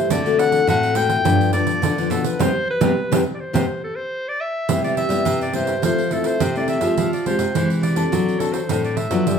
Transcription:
Already playing: clarinet C5
0.10 nylon-string guitar D3 A3 C4 F#4, clarinet D5, pandeiro
0.26 nylon-string guitar A3 C4 F#4, pandeiro
0.39 clarinet F#5, pandeiro
0.52 pandeiro
0.67 nylon-string guitar A2 A3 C4 F#4, clarinet F#5, pandeiro
0.83 pandeiro
0.95 nylon-string guitar A3 C4 F#4, clarinet G5, pandeiro
1.09 pandeiro
1.25 nylon-string guitar G2 F3 B3 D4, pandeiro
1.41 pandeiro
1.53 nylon-string guitar F3 B3 D4, clarinet D5, pandeiro
1.67 pandeiro
1.82 nylon-string guitar D3, pandeiro
1.98 nylon-string guitar F3 B3 D4, pandeiro
2.10 nylon-string guitar B2, clarinet A4, pandeiro
2.24 clarinet B4, pandeiro
2.39 nylon-string guitar C3 G3 B3 C4, clarinet C5, pandeiro
2.70 clarinet B4
2.81 nylon-string guitar C3 G3 B3 C4, pandeiro
3.12 nylon-string guitar C3 G3 B3 C4, clarinet B4, pandeiro
3.34 clarinet D5
3.40 clarinet C5
3.53 nylon-string guitar C3 G3 B3 C4, pandeiro
3.84 clarinet A4
3.96 clarinet C5
4.28 clarinet D5
4.41 clarinet E5
4.69 nylon-string guitar C3 G3 B3 E4, pandeiro
4.84 nylon-string guitar G3 B3 E4, clarinet D5, pandeiro
4.97 clarinet E5, pandeiro
5.09 nylon-string guitar G3 B3 E4, pandeiro
5.25 nylon-string guitar G2 C3, pandeiro
5.41 clarinet D5, pandeiro
5.53 nylon-string guitar G3 B3 E4, clarinet C5, pandeiro
5.67 pandeiro
5.82 nylon-string guitar F3 A3 C4 E4, clarinet C5, pandeiro
5.99 pandeiro
6.11 nylon-string guitar A3 C4 E4, clarinet A4, pandeiro
6.24 clarinet C5, pandeiro
6.40 nylon-string guitar C3, pandeiro
6.56 nylon-string guitar A3 C4 E4, clarinet D5, pandeiro
6.68 clarinet E5, pandeiro
6.81 nylon-string guitar F3 G#3 C4 G4, pandeiro
6.97 nylon-string guitar F3, pandeiro
7.13 clarinet D5, pandeiro
7.26 nylon-string guitar G#3 C4 G4, clarinet C5, pandeiro
7.39 nylon-string guitar C3, pandeiro
7.55 nylon-string guitar C3 E3 G#3 C4 G4, clarinet C5, pandeiro
7.70 pandeiro
7.83 clarinet D5, pandeiro
7.96 nylon-string guitar C4 D4 A4, pandeiro
8.12 nylon-string guitar F#3, pandeiro
8.29 pandeiro
8.40 nylon-string guitar C4 D4 A4, clarinet A4, pandeiro
8.53 clarinet C5, pandeiro
8.69 nylon-string guitar A2 F#3 C4 D4 A4, pandeiro
8.84 clarinet D5, pandeiro
8.97 clarinet E5, pandeiro
9.11 nylon-string guitar F3 F#3 B3 D4, pandeiro
9.27 nylon-string guitar G2 G3, pandeiro

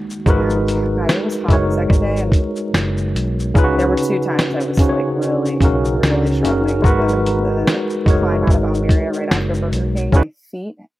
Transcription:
Already playing: analog synth pad D#3 G#3 F#4, tine electric piano G#3 A#3 D#4
0.10 shaker
0.26 fingered electric bass G#1, tine electric piano G#3 D#4 F#4 A#4, kick, shaker
0.30 tine electric piano B4
0.50 shaker
0.68 closed hi-hat, shaker
1.09 snare, shaker
1.32 shaker
1.49 fingered electric bass F#1, tine electric piano G#3 D#4 F#4 A#4, kick, closed hi-hat, shaker
1.53 tine electric piano C#5
1.90 fingered electric bass G#1, kick, shaker
2.17 shaker
2.32 kick, closed hi-hat, shaker
2.56 shaker
2.74 fingered electric bass F#1, snare, shaker
2.97 shaker
3.15 fingered electric bass B1, closed hi-hat, shaker
3.40 shaker
3.54 fingered electric bass C#2, tine electric piano C#3 C#4 D#4 F4, kick, shaker
3.58 tine electric piano B4
3.64 tine electric piano F#4
3.79 shaker
3.97 closed hi-hat, shaker
4.39 snare, shaker
4.60 shaker
4.77 tine electric piano C#3 C#4 D#4, kick, closed hi-hat, shaker
4.82 tine electric piano F#4 C5
4.89 tine electric piano C#5
5.22 shaker
5.46 shaker
5.60 fingered electric bass B1, tine electric piano C#3 C#4 D#4 F#4, kick, closed hi-hat, shaker
5.65 tine electric piano A#4
5.85 shaker
6.03 fingered electric bass C#2, snare, shaker
6.26 shaker
6.43 fingered electric bass F#1, tine electric piano C#3 C#4 D#4 F#4, closed hi-hat, shaker
6.47 tine electric piano A#4
6.68 shaker
6.82 fingered electric bass G#1, tine electric piano G#3 D#4 F#4 A#4, kick, shaker
6.86 tine electric piano B4
7.09 shaker
7.26 closed hi-hat, shaker
7.67 snare, shaker
7.90 shaker
8.06 fingered electric bass F#1, tine electric piano G#3 D#4 F#4 A#4, kick, closed hi-hat, shaker
8.10 tine electric piano C#5
8.47 fingered electric bass G#1, kick, shaker
8.74 shaker
8.89 kick, closed hi-hat, shaker
9.14 shaker
9.31 fingered electric bass F#1, snare, shaker
9.54 shaker
9.72 fingered electric bass B1, closed hi-hat, shaker
9.97 shaker
10.12 fingered electric bass C#2, tine electric piano C#3 C#4 D#4 F#4, kick, shaker
10.17 tine electric piano B4

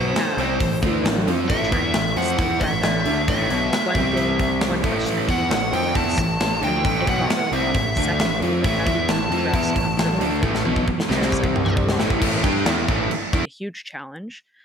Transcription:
Already playing: picked electric bass B1, overdriven electric guitar B2 F#3 B3, lead electric guitar C5
0.15 muted overdriven electric guitar stroke, muted picked electric bass stroke, snare, open hi-hat
0.37 picked electric bass C2, overdriven electric guitar C3 G3 C4, open hi-hat
0.60 picked electric bass A1, overdriven electric guitar A2 E3, kick, open hi-hat
0.82 picked electric bass D2, overdriven electric guitar D3 A3 D4, kick, open hi-hat
1.04 picked electric bass A1, overdriven electric guitar A2 E3, snare, open hi-hat
1.27 picked electric bass F2, overdriven electric guitar F3 C4 F4, open hi-hat
1.48 picked electric bass A1, overdriven electric guitar A2 E3 A3, lead electric guitar E5, kick, open hi-hat
1.71 picked electric bass E2, overdriven electric guitar E3 B3 E4, kick, open hi-hat
1.93 picked electric bass A1, overdriven electric guitar A2 E3, snare, open hi-hat
2.16 picked electric bass F2, overdriven electric guitar F3 C4 F4, lead electric guitar F#5, open hi-hat
2.38 picked electric bass E2, overdriven electric guitar E3 B3 E4, kick, open hi-hat
2.60 picked electric bass A1, overdriven electric guitar A2 E3, lead electric guitar E5, kick, open hi-hat
2.83 picked electric bass A1, overdriven electric guitar A2 E3, snare, open hi-hat
3.06 picked electric bass D2, overdriven electric guitar D3 A3 D4, open hi-hat
3.28 picked electric bass A1, overdriven electric guitar A2 E3 A3, lead electric guitar E5, kick, open hi-hat
3.49 picked electric bass B1, overdriven electric guitar B2 F#3 B3, open hi-hat
3.72 muted picked electric bass stroke, muted overdriven electric guitar stroke, snare, open hi-hat
3.95 picked electric bass C2, overdriven electric guitar C3 G3 C4, kick, open hi-hat
4.17 open hi-hat
4.39 kick, open hi-hat
4.61 snare, open hi-hat
4.83 picked electric bass A1, overdriven electric guitar A2 E3 A3, kick, open hi-hat
5.06 picked electric bass A1, overdriven electric guitar A2 E3 A3, open hi-hat
5.28 picked electric bass E2, overdriven electric guitar E3 B3 E4, lead electric guitar F#5, kick, open hi-hat
5.50 picked electric bass A1, overdriven electric guitar A2 E3, snare, open hi-hat
5.72 picked electric bass F2, overdriven electric guitar F3 C4 F4, lead electric guitar G5, open hi-hat
5.94 picked electric bass E2, overdriven electric guitar E3 B3 E4, lead electric guitar A5, kick, open hi-hat
6.17 picked electric bass A1, overdriven electric guitar A2 E3, lead electric guitar A5, kick, open hi-hat
6.40 picked electric bass A1, overdriven electric guitar A2 E3, snare, open hi-hat
6.62 picked electric bass D2, overdriven electric guitar D3 A3 D4, lead electric guitar G5, open hi-hat
6.84 picked electric bass A1, overdriven electric guitar A2 E3 A3, kick, open hi-hat
7.06 picked electric bass B1, overdriven electric guitar B2 F#3 B3, lead electric guitar F#5, kick, open hi-hat
7.29 muted picked electric bass stroke, muted overdriven electric guitar stroke, snare, open hi-hat
7.52 picked electric bass C2, overdriven electric guitar C3 G3 C4, lead electric guitar E5, open hi-hat
7.75 picked electric bass A1, overdriven electric guitar A2 E3, kick, open hi-hat
7.97 picked electric bass D2, overdriven electric guitar D3 A3 D4, kick, open hi-hat
8.19 picked electric bass A1, overdriven electric guitar A2 E3, snare, open hi-hat
8.41 picked electric bass F2, overdriven electric guitar F3 C4 F4, open hi-hat
8.64 picked electric bass A1, overdriven electric guitar A2 E3 A3, lead electric guitar E5, kick, open hi-hat
8.86 picked electric bass E2, overdriven electric guitar E3 B3 E4, lead electric guitar E5, kick, open hi-hat
9.09 picked electric bass A1, overdriven electric guitar A2 E3, lead electric guitar A5, snare, open hi-hat
9.30 picked electric bass F2, overdriven electric guitar F3 C4 F4, open hi-hat
9.53 picked electric bass E2, overdriven electric guitar E3 B3 E4, kick, open hi-hat
9.75 picked electric bass A1, overdriven electric guitar A2 E3, kick, open hi-hat
9.98 picked electric bass A1, overdriven electric guitar A2 E3, snare, open hi-hat
10.20 picked electric bass D2, overdriven electric guitar D3 A3 D4, open hi-hat
10.42 picked electric bass A1, overdriven electric guitar A2 E3 A3, kick
10.55 snare
10.64 picked electric bass B1, overdriven electric guitar B2 F#3 B3, high tom
10.76 kick
10.87 muted overdriven electric guitar stroke, muted picked electric bass stroke, kick
11.00 snare
11.09 picked electric bass C2, overdriven electric guitar C3 G3 C4, snare
11.22 snare
11.32 kick
11.44 kick
11.56 mid tom
11.66 mid tom
11.77 kick
11.89 snare
11.98 picked electric bass A1, overdriven electric guitar A2 E3 A3, snare
12.10 kick
12.20 picked electric bass A1, overdriven electric guitar A2 E3 A3, kick, crash
12.42 picked electric bass G2, overdriven electric guitar G3 D4 G4, kick, crash
12.66 picked electric bass E2, overdriven electric guitar E3 B3 E4, snare, crash
12.88 picked electric bass A1, overdriven electric guitar A2 E3 A3, kick, crash
13.11 muted picked electric bass stroke, muted overdriven electric guitar stroke, crash
13.33 picked electric bass E2, overdriven electric guitar E3 B3 E4, kick, crash

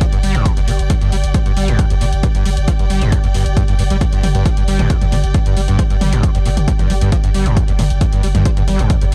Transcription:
Already playing: string section G4 D5 G5
0.01 acid bass F3, kick, closed hi-hat
0.13 sub bass G1, acid bass G2, closed hi-hat
0.23 sub bass G1, acid bass G3, open hi-hat
0.35 sub bass G1, acid bass G2, closed hi-hat
0.45 acid bass F2, kick, closed hi-hat
0.57 sub bass G1, acid bass F2, closed hi-hat
0.68 sub bass G1, acid bass A#2, open hi-hat
0.79 sub bass G1, closed hi-hat
0.90 acid bass G2, kick, closed hi-hat
1.01 sub bass G1, acid bass G2, closed hi-hat
1.12 sub bass G1, acid bass G3, open hi-hat
1.24 sub bass G1, closed hi-hat
1.34 acid bass F3, kick, closed hi-hat
1.46 sub bass G1, acid bass G2, closed hi-hat
1.57 sub bass G1, acid bass G3, open hi-hat
1.68 sub bass G1, acid bass G2, closed hi-hat
1.79 acid bass F2, kick, closed hi-hat
1.90 sub bass G1, acid bass F2, closed hi-hat
2.01 sub bass G1, acid bass A#2, open hi-hat
2.13 sub bass G1, closed hi-hat
2.23 acid bass G2, kick, closed hi-hat
2.35 sub bass G1, acid bass G2, closed hi-hat
2.46 sub bass G1, acid bass G3, open hi-hat
2.57 sub bass G1, closed hi-hat
2.68 acid bass F3, kick, closed hi-hat
2.79 sub bass G1, acid bass G2, closed hi-hat
2.90 sub bass G1, acid bass G3, open hi-hat
3.01 sub bass G1, acid bass G2, closed hi-hat
3.12 acid bass F2, kick, closed hi-hat
3.24 sub bass G1, acid bass F2, closed hi-hat
3.34 sub bass G1, acid bass G2, open hi-hat
3.46 sub bass G1, closed hi-hat
3.57 acid bass G2, kick, closed hi-hat
3.68 sub bass G1, acid bass G2, closed hi-hat
3.79 sub bass G1, acid bass G2, open hi-hat
3.90 sub bass G1, acid bass G3, closed hi-hat
4.01 acid bass G2, kick, closed hi-hat
4.13 sub bass G1, acid bass G2, closed hi-hat
4.23 sub bass G1, acid bass G3, open hi-hat, mid tom
4.35 sub bass G1, acid bass G2, closed hi-hat
4.46 acid bass F3, kick, closed hi-hat
4.57 sub bass G1, acid bass G2, closed hi-hat
4.68 sub bass G1, acid bass G3, open hi-hat
4.79 sub bass G1, acid bass G2, closed hi-hat, mid tom
4.90 acid bass F2, kick, closed hi-hat
5.01 sub bass G1, acid bass F2, closed hi-hat, mid tom
5.12 sub bass G1, acid bass A#2, open hi-hat, mid tom
5.24 sub bass G1, closed hi-hat
5.34 acid bass G2, kick, closed hi-hat
5.46 sub bass G1, acid bass G2, closed hi-hat
5.57 sub bass G1, acid bass G3, open hi-hat
5.68 sub bass G1, acid bass G2, closed hi-hat
5.79 acid bass F3, kick, closed hi-hat
5.90 sub bass G1, acid bass G2, closed hi-hat
6.01 sub bass G1, acid bass G3, open hi-hat, mid tom
6.13 sub bass G1, acid bass G2, closed hi-hat
6.23 acid bass F2, kick, closed hi-hat
6.35 sub bass G1, acid bass F2, closed hi-hat
6.46 sub bass G1, acid bass A#2, open hi-hat
6.57 sub bass G1, closed hi-hat, mid tom
6.68 acid bass G2, kick, closed hi-hat
6.79 sub bass G1, acid bass G2, closed hi-hat, mid tom
6.90 sub bass G1, acid bass G3, open hi-hat, mid tom
7.01 sub bass G1, acid bass G2, closed hi-hat
7.12 acid bass F3, kick, closed hi-hat
7.24 sub bass G1, acid bass G2, closed hi-hat
7.34 sub bass G1, acid bass G3, open hi-hat
7.46 sub bass G1, acid bass G2, closed hi-hat
7.57 acid bass F2, kick, closed hi-hat
7.68 sub bass G1, acid bass F2, closed hi-hat
7.79 sub bass G1, acid bass A#2, open hi-hat, mid tom
7.90 sub bass G1, closed hi-hat
8.01 acid bass G2, kick, closed hi-hat
8.13 sub bass G1, acid bass G2, closed hi-hat
8.23 sub bass G1, acid bass G3, open hi-hat
8.35 sub bass G1, acid bass G2, closed hi-hat, mid tom
8.45 acid bass F3, kick, closed hi-hat
8.57 sub bass G1, acid bass G2, closed hi-hat, mid tom
8.68 sub bass G1, acid bass G3, open hi-hat, mid tom
8.79 sub bass G1, acid bass G2, closed hi-hat
8.90 acid bass F2, kick, closed hi-hat
9.01 sub bass G1, acid bass F2, closed hi-hat

